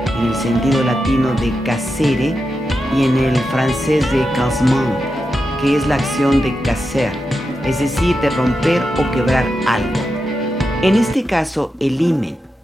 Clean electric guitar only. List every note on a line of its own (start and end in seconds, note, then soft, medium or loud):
0.00 1.37 F#3 medium
0.00 0.38 A3 medium
0.00 0.72 D4 medium
0.06 2.70 B2 medium
0.06 1.04 F#4 medium
0.39 2.03 A3 medium
0.72 1.70 D4 medium
1.05 2.70 F#4 medium
1.38 2.69 F#3 medium
1.71 2.36 D4 medium
2.04 2.76 A3 medium
2.37 3.35 D4 medium
2.70 5.33 E3 medium
2.70 3.68 G#4 medium
3.03 4.01 B3 medium
3.36 4.34 D4 medium
3.69 5.33 G#4 medium
4.01 4.68 B3 medium
4.35 5.00 D4 medium
4.68 5.66 B3 medium
5.01 5.99 D4 medium
5.34 7.97 E3 medium
5.34 6.31 G#4 medium
5.66 6.64 B3 medium
5.99 6.97 D4 medium
6.32 7.97 G#4 medium
6.65 7.31 B3 medium
6.98 7.64 D4 medium
7.31 8.30 B3 medium
7.64 8.63 D4 medium
7.97 10.60 B2 medium
7.97 8.95 F#4 medium
8.30 9.94 A3 medium
8.63 9.62 D4 medium
8.96 10.60 F#4 medium
9.29 11.15 F#3 medium
9.62 10.27 D4 medium
9.95 10.93 A3 medium
10.28 11.15 D4 medium
10.61 11.15 B2 medium
10.61 11.15 F#4 medium
10.94 11.15 A3 medium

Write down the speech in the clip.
en el sentido latino de casere y en el francés de casement, que es la acción de caser, es decir, de romper o quebrar algo. En este caso, el imen,